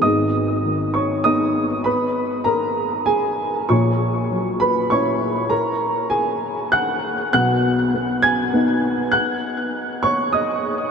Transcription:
<<
  \new Staff \with { instrumentName = "Upright piano" } { \time 3/4 \key gis \minor \tempo 4 = 100 <dis'' dis'''>4. <cis'' cis'''>8 <dis'' dis'''>4 | <b' b''>4 <ais' ais''>4 <gis' gis''>4 | <cis'' cis'''>4. <b' b''>8 <cis'' cis'''>4 | <ais' ais''>4 <gis' gis''>4 <fis'' fis'''>4 |
<fis'' fis'''>4. <gis'' gis'''>4. | <fis'' fis'''>4. <cis'' cis'''>8 <dis'' dis'''>8 r8 | }
  \new Staff \with { instrumentName = "Upright piano" } { \clef bass \time 3/4 \key gis \minor <gis,, gis,>4 dis4 <b dis'>4~ | <b dis'>2. | <ais,, ais,>4 fis4 <cis' e'>4~ | <cis' e'>2. |
<b,, b,>4 b4 <b dis'>4~ | <b dis'>2. | }
>>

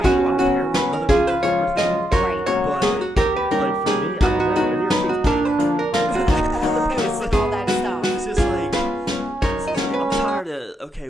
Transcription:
<<
  \new Staff \with { instrumentName = "Hollow-body jazz guitar" } { \time 3/4 \key ees \minor \tempo 4 = 173 << { fis'4 fis'4 b'8 bes'8 | aes'8 ces''8 des''4 ees''4 | des''4 des''4 aes'8 ges'8 | bes'8 ces''8 bes'4 aes'4 |
ges'8 ges'8 ges'4 ces''8 ges'8 | bes'8 ces''4 bes'8 bes'16 r16 ges'8~ | ges'2 r4 | \key gis \minor gis'4 fis'4 fis'4 |
gis'4 b'4. r8 | cis''8. dis''16 cis''8 b'8 ais'8 gis'8 | } \\ { cis'4. r4. | f'4. r4. | bes'4. r4. | g'4. r4. |
ces'4. r4. | d'4. r4 bes8~ | bes2 r4 | b4. r4. |
eis'4 eis'4. r8 | ais'4. r4. | } >> }
  \new Staff \with { instrumentName = "Accordion" } { \time 3/4 \key ees \minor cis'2. | f'2. | ges'2~ ges'8 r8 | g'2. |
ees'2. | d'2 f'4 | ees'4 ees'4 bes4 | \key gis \minor b2. |
cis'2 cis'4 | dis'4 cis'2 | }
  \new Staff \with { instrumentName = "Upright piano" } { \time 3/4 \key ees \minor b,4 <cis fis b cis' fis'>8 r8 <cis fis b cis' fis'>8 r8 | des4 <des f aes des' f'>8 r8 <des f aes des' f'>8 r8 | ges,4 <ges aes bes des' ges'>8 r8 <ges aes bes des' ges'>8 r8 | ees,4 <ees g bes des' ees'>8 r8 <ees g bes des' ees'>8 r8 |
aes,4 <ees ges aes ces' ees'>8 r8 <ees ges aes ces' ees'>8 r8 | bes,4 <d f bes d' f'>8 r8 <d f bes d' f'>8 r8 | ees,4 <ees ges bes ees' ges'>8 r8 <ees ges bes ees' ges'>8 r8 | \key gis \minor gis,4 <gis b dis' fis'>8 r8 <gis b dis' fis'>8 r8 |
gis,4 <gis b cis' eis'>8 r8 <gis b cis' eis'>8 r8 | fis,4 <gis ais cis' fis'>8 r8 <gis ais cis' fis'>8 r8 | }
  \new DrumStaff \with { instrumentName = "Drums" } \drummode { \time 3/4 <hh bd>4 hh4 <hh sn>4 | <hh bd>4 hh4 <hh sn>4 | <hh bd>4 hh4 <hh sn>4 | <hh bd>4 hh4 <hh sn>4 |
<hh bd>4 hh4 <hh sn>4 | <hh bd>4 hh4 <hh sn>4 | <hh bd>4 hh4 <hh sn>4 | <hh bd>4 <hh sn>4 <hh sn>4 |
<hh bd>4 <hh sn>4 <hh sn>4 | <hh bd>4 <hh sn>4 <hh sn>4 | }
>>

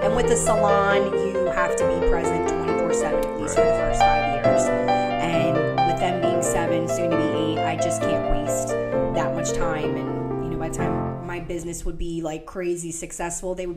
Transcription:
<<
  \new Staff \with { instrumentName = "Grand piano" } { \time 4/4 \key f \major \tempo 4 = 135 c''16 a'16 <g' bes'>8 e''16 c''16 <bes' d''>8 <g' c''>8 <g' bes'>8 c''16 e''16 d''16 bes'16 | <a' c''>8 bes'16 g'16 <f' a'>8 <e' g'>8 a'16 c''16 bes'16 d''16 <a' c''>4 | <bes' e''>8 d''16 f''16 <d'' g''>8 f''16 d''16 <c'' e''>8 <b' d''>8 <d'' g''>8 <d'' f''>8 | e''16 c''16 <bes' d''>8 g''16 e''16 f''16 d''16 e''16 c''16 <bes' d''>8 <g' c''>8 e''16 c''16 |
<a' d''>8 <a' c''>8 <c'' f''>8 <c'' e''>8 d''16 e''16 <d'' f''>8 <c'' e''>8 <bes' d''>8 | <a' c''>8 <c'' e''>8 d''16 bes'16 <a' c''>8 <g' bes'>8 <f' a'>8 <e' g'>4 | <f, c a c' f' a'>8 r2. r8 | }
  \new Staff \with { instrumentName = "Grand piano" } { \time 4/4 \key f \major e,2 <g c'>2 | f,2 <a c' f'>2 | <bes, f bes f'>2 <b, g d' f'>2 | <c g c' e'>2 <bes, g c' e'>2 |
<a, a c' f'>2 <bes, g d' g'>2 | <c a c' f'>2 <c bes c' e'>2 | r1 | }
>>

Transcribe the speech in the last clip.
And with the salon, you have to be present twenty four seven at least for the first five years. And with them being seven, soon to be eight, I just can't waste that much time. And you know, by the time my business would be like crazy successful, they would